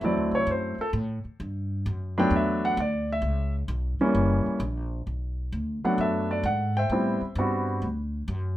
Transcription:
0.01 0.17 E2 medium
0.01 0.74 F#3 medium
0.01 0.74 A3 medium
0.01 0.74 C4 medium
0.01 0.74 E4 medium
0.01 0.34 D5 medium
0.17 0.31 D2 medium
0.31 0.46 C2 medium
0.31 0.48 C#5 medium
0.47 0.76 F#2 medium
0.51 0.80 C5 medium
0.78 0.89 A4 medium
0.78 muted upright bass stroke soft
0.93 1.22 A2 medium
1.25 muted upright bass stroke soft
1.40 1.84 G2 medium
1.86 2.30 F#2 medium
2.18 2.75 F#3 medium
2.18 2.75 A3 medium
2.18 2.75 B3 medium
2.18 2.75 D4 medium
2.18 2.32 G5 medium
2.30 2.75 E2 medium
2.36 2.64 E5 medium
2.65 2.78 F#5 loud
2.77 3.21 D2 medium
2.77 3.09 D5 medium
3.12 3.53 E5 medium
3.22 3.67 C#2 medium
3.68 3.98 B1 medium
3.99 4.58 E3 medium
3.99 4.58 G3 medium
3.99 4.59 A#3 medium
3.99 4.58 C#4 medium
3.99 muted upright bass stroke soft
4.15 4.44 F#1 medium
4.46 muted upright bass stroke soft
4.60 5.05 A#1 loud
5.07 5.51 B1 medium
5.52 5.82 D2 medium
5.84 6.42 F#3 medium
5.84 6.42 A3 medium
5.84 6.42 B3 medium
5.84 6.42 D4 medium
5.84 5.98 F#5 medium
5.84 muted upright bass stroke soft
5.98 6.43 F#2 medium
5.98 6.32 E5 medium
6.02 6.89 A4 medium
6.31 6.46 D5 medium
6.43 6.89 G#2 medium
6.43 6.74 F#5 medium
6.77 7.65 C5 medium
6.77 7.66 E5 medium
6.77 7.19 G5 medium
6.89 7.19 A2 medium
6.89 7.20 G3 medium
6.89 7.20 B3 medium
6.89 7.20 C4 medium
6.89 7.20 E4 medium
7.21 muted upright bass stroke soft
7.35 7.81 G2 medium
7.35 7.84 G3 medium
7.35 7.84 B3 medium
7.35 7.84 C4 medium
7.35 7.84 F#4 medium
7.82 8.27 D2 medium
8.28 8.57 F#2 loud

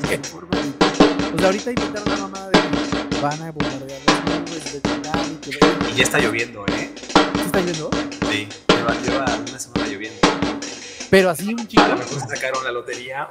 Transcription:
0.04 kick medium
0.04 closed hi-hat medium
0.23 closed hi-hat medium
0.53 kick loud
0.62 closed hi-hat medium
0.81 snare medium
0.81 closed hi-hat soft
0.81 open hi-hat medium
0.87 closed hi-hat medium
0.94 closed hi-hat medium
1.00 snare loud
1.19 kick loud
1.19 closed hi-hat medium
1.39 kick loud
1.39 closed hi-hat soft
1.45 closed hi-hat medium
1.51 closed hi-hat medium
1.58 closed hi-hat medium
1.77 kick loud
1.77 closed hi-hat medium
1.96 closed hi-hat medium
2.06 kick loud
2.16 closed hi-hat medium
2.35 closed hi-hat medium
2.54 snare loud
2.73 kick loud
2.73 closed hi-hat soft
2.78 closed hi-hat medium
2.83 closed hi-hat medium
2.88 closed hi-hat medium
2.92 kick loud
3.12 kick medium
3.12 closed hi-hat medium
3.31 closed hi-hat medium
3.60 kick loud
3.70 closed hi-hat medium
3.89 open hi-hat medium
4.08 snare loud
4.08 hi-hat pedal medium
4.27 kick loud
4.27 closed hi-hat medium
4.46 closed hi-hat medium
4.51 closed hi-hat medium
4.56 closed hi-hat medium
4.61 closed hi-hat soft
4.66 closed hi-hat loud
4.85 kick loud
4.85 closed hi-hat medium
5.04 closed hi-hat medium
5.14 kick loud
5.23 closed hi-hat medium
5.42 closed hi-hat medium
5.62 snare loud
5.81 kick loud
5.81 closed hi-hat soft
5.86 closed hi-hat soft
5.91 closed hi-hat medium
5.96 closed hi-hat medium
6.00 kick loud
6.19 kick loud
6.19 closed hi-hat medium
6.39 closed hi-hat medium
6.68 kick loud
6.77 closed hi-hat medium
6.96 closed hi-hat soft
7.03 closed hi-hat medium
7.09 closed hi-hat medium
7.15 snare loud
7.35 kick medium
7.35 closed hi-hat medium
7.54 kick loud
7.54 closed hi-hat soft
7.60 closed hi-hat medium
7.67 closed hi-hat medium
7.73 closed hi-hat medium
7.92 kick loud
7.92 closed hi-hat medium
8.11 closed hi-hat medium
8.22 kick loud
8.31 closed hi-hat medium
8.50 closed hi-hat medium
8.69 snare loud
8.89 kick loud
8.89 closed hi-hat soft
8.94 closed hi-hat soft
8.99 closed hi-hat medium
9.03 closed hi-hat medium
9.08 kick loud
9.27 kick medium
9.27 closed hi-hat medium
9.46 closed hi-hat medium
9.76 kick loud
9.85 closed hi-hat medium
10.04 open hi-hat medium
10.23 snare loud
10.23 hi-hat pedal medium
10.42 kick loud
10.42 closed hi-hat medium
10.62 closed hi-hat medium
10.67 closed hi-hat medium
10.72 closed hi-hat medium
10.76 closed hi-hat soft
10.81 open hi-hat medium
11.00 closed hi-hat medium
11.19 closed hi-hat medium
11.39 closed hi-hat medium
11.58 closed hi-hat medium
11.77 snare loud
11.96 closed hi-hat soft
12.01 closed hi-hat soft
12.06 closed hi-hat medium
12.11 closed hi-hat medium
12.35 closed hi-hat medium
12.54 closed hi-hat medium
12.93 closed hi-hat medium

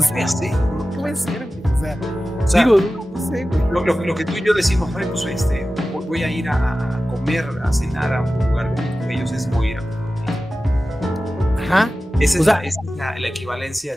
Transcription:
0.00 0.54 A2 medium
0.00 0.54 E3 medium
0.00 0.52 G#4 medium
0.00 0.53 C#5 medium
0.00 0.40 D#5 medium
0.00 0.15 F#5 medium
0.00 0.39 G#5 medium
0.00 0.14 B5 medium
0.15 0.48 F1 medium
0.15 0.38 E5 medium
0.15 0.38 A5 medium
0.39 0.75 D#5 medium
0.39 0.75 G#5 medium
0.51 1.23 F#1 loud
0.51 1.83 F#3 medium
0.51 1.83 E4 medium
0.51 1.84 G#4 medium
0.51 1.84 A4 medium
0.51 1.84 B4 medium
0.51 kick loud
0.51 closed hi-hat medium
0.51 shaker medium
0.79 shaker soft
0.91 shaker soft
1.15 shaker medium
1.26 snare loud
1.26 closed hi-hat medium
1.26 shaker medium
1.51 1.57 A1 soft
1.51 shaker soft
1.65 2.73 A1 medium
1.65 kick medium
1.65 shaker soft
1.90 shaker soft
2.01 2.35 F#3 medium
2.01 2.35 E4 medium
2.01 2.36 G#4 medium
2.01 2.36 A4 medium
2.01 2.36 C#5 medium
2.01 closed hi-hat medium
2.01 shaker medium
2.26 shaker soft
2.38 3.39 F#3 medium
2.38 3.39 E4 medium
2.38 3.40 G#4 medium
2.38 3.40 A4 medium
2.38 3.41 C#5 medium
2.38 kick medium
2.38 shaker soft
2.77 snare medium
2.77 closed hi-hat medium
2.77 shaker medium
3.01 shaker soft
3.14 3.48 F1 medium
3.14 shaker soft
3.50 4.23 F#1 medium
3.50 4.83 F#3 medium
3.50 4.83 E4 medium
3.50 4.83 G#4 medium
3.50 4.84 A#4 medium
3.50 4.84 D#5 medium
3.50 kick loud
3.50 closed hi-hat medium
3.50 shaker medium
3.79 shaker soft
3.91 shaker soft
4.16 shaker soft
4.27 snare loud
4.27 closed hi-hat medium
4.27 shaker medium
4.51 4.56 A#1 soft
4.51 shaker soft
4.64 5.73 A#1 medium
4.64 kick medium
4.64 shaker soft
4.90 shaker soft
5.00 5.35 F#3 medium
5.00 5.35 E4 medium
5.00 5.35 G#4 medium
5.00 5.36 A#4 medium
5.00 5.36 D#5 medium
5.00 closed hi-hat medium
5.00 shaker medium
5.26 shaker soft
5.38 6.39 F#3 medium
5.38 6.40 E4 medium
5.38 6.40 G#4 medium
5.38 6.40 A#4 medium
5.38 6.41 D#5 medium
5.38 kick medium
5.38 shaker soft
5.76 snare loud
5.76 closed hi-hat medium
5.76 shaker medium
6.01 shaker soft
6.15 6.48 A#1 medium
6.15 shaker soft
6.51 7.23 B1 loud
6.51 7.83 B2 medium
6.51 7.83 F#3 medium
6.51 7.84 A4 medium
6.51 7.85 E5 medium
6.51 kick loud
6.51 closed hi-hat medium
6.51 shaker medium
6.79 shaker soft
6.91 shaker soft
7.16 shaker soft
7.26 snare loud
7.26 closed hi-hat medium
7.26 shaker medium
7.50 7.57 D#2 soft
7.50 shaker soft
7.64 8.73 D#2 medium
7.64 kick medium
7.64 shaker soft
7.90 shaker soft
8.00 8.35 B2 medium
8.00 8.35 F#3 medium
8.00 8.36 A4 medium
8.00 8.36 E5 medium
8.00 closed hi-hat medium
8.00 shaker medium
8.26 shaker soft
8.38 9.39 B2 medium
8.38 9.39 F#3 medium
8.38 9.40 A4 medium
8.38 9.40 E5 medium
8.38 kick medium
8.38 shaker soft
8.63 8.76 E4 medium
8.63 8.76 A4 medium
8.76 9.00 C#4 medium
8.76 9.00 F#4 medium
8.76 snare loud
8.76 closed hi-hat medium
8.76 shaker medium
9.00 9.49 B3 medium
9.00 9.49 E4 medium
9.00 shaker soft
9.15 9.48 G#1 loud
9.15 shaker soft
9.50 10.23 A1 loud
9.50 10.82 A2 medium
9.50 10.83 A3 medium
9.50 10.83 G#4 medium
9.50 10.26 C#5 medium
9.50 kick loud
9.50 closed hi-hat medium
9.50 shaker medium
9.80 shaker soft
9.91 shaker soft
10.16 shaker soft
10.27 10.50 C#5 medium
10.27 10.50 F#5 medium
10.27 snare loud
10.27 closed hi-hat medium
10.27 shaker medium
10.51 10.57 C#2 soft
10.51 10.87 D#5 medium
10.51 10.87 G#5 medium
10.51 shaker soft
10.65 10.98 C#2 medium
10.65 kick medium
10.65 shaker soft
10.89 11.25 B4 medium
10.89 11.24 E5 medium
10.89 shaker soft
11.00 11.73 F#1 loud
11.00 11.35 F#3 medium
11.00 11.35 D#4 medium
11.00 11.36 G#4 medium
11.00 11.36 A4 medium
11.00 closed hi-hat medium
11.00 shaker medium
11.26 shaker soft
11.38 12.39 F#3 medium
11.38 12.39 D#4 medium
11.38 12.40 G#4 medium
11.38 12.40 A4 medium
11.38 kick medium
11.38 shaker soft
11.65 shaker soft
11.76 snare medium
11.76 closed hi-hat medium
11.76 shaker medium
12.01 shaker soft
12.14 12.48 F1 loud
12.14 kick medium
12.14 shaker soft
12.40 shaker soft
12.51 13.06 F#2 soft
12.51 13.06 E3 soft
12.51 13.06 A3 medium
12.88 13.27 F#4 medium
13.25 13.78 G#4 medium

